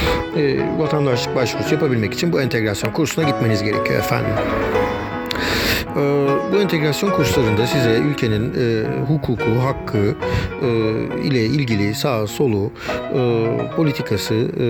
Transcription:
X:1
M:6/8
L:1/16
Q:3/8=76
K:E
V:1 name="Grand piano"
[GB]2 [FA]2 [EG]2 [Gc]2 [GB] [FA] [EG] [CE] | [DF]8- [DF]3 z | [cf]2 [ce]2 [Ac]2 [cf]2 [ce] [Bd] [Ac] [FA] | [GB]8- [GB]3 z |
[K:B] [Gc]2 [FA]2 [EG]2 [Ac] [FA] [GB] [FA] [EG] [CE] | [CF]8- [CF]3 z | [FA]2 [EG]2 [DF]2 [FB]2 [FA]2 [Ac]2 | [FB]6 z6 |
[FBd] e f2 e d c A B A B2 |]
V:2 name="Grand piano" clef=bass
E,4 D,4 C,4 | D,3 B,,3 E,3 G,3 | A,,4 B,,4 A,,4 | G,,3 E,,3 A,,3 E,,3 |
[K:B] E,3 E,,3 F,3 F,,3 | E,4 D,4 C,4 | D,3 F,3 F,,3 C,,3 | B,,4 C,4 A,,4 |
B,,3 C,3 D,3 F,3 |]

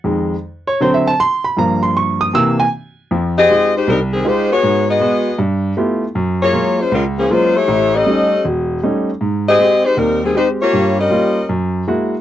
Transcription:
X:1
M:4/4
L:1/8
Q:"Swing" 1/4=157
K:Fm
V:1 name="Saxophone section"
z8 | z8 | z [CGAe]2 [A,EGc] [G,CEB] [E,G,CA] [A,EGc] [=B,_GAd]- | [=B,_GAd] [_CGAe]3 z4 |
z [B,FAd]2 [A,DFc] [A,DFB] [F,B,DA] [A,DFc] [=A,=EGd]- | [=A,=EGd] [^CG=A^d]3 z4 | z [CGAe]2 [A,EGc] [G,CEB] [E,G,CA] [A,EGc] [B,FGd]- | [B,FGd] [DGBe]3 z4 |]
V:2 name="Grand piano"
z3 d (3c =e =a c' =b | b c' d' e' =e' a z2 | z8 | z8 |
z8 | z8 | z8 | z8 |]
V:3 name="Grand piano" clef=bass
[F,,E,A,] z3 [=D,^F,C] z3 | [G,,F,B,]4 [C,=E,B,] z3 | [F,,F,]2 [A,EFG] z C,,2 [A,EFG] z | A,,2 [A,_C_G] z =G,,2 [=A,=B,=EF=G] z |
_G,,2 [_G,A,B,F] z D,,2 [G,A,B,F] z | =A,,,2 [G,=A,^C^D] z =E,,,2 [G,A,CD] z | A,,2 [A,CG] z E,,2 [A,CG] z | [G,,G,]2 [G,B,F] z _G,,2 [A,B,_F_G] z |]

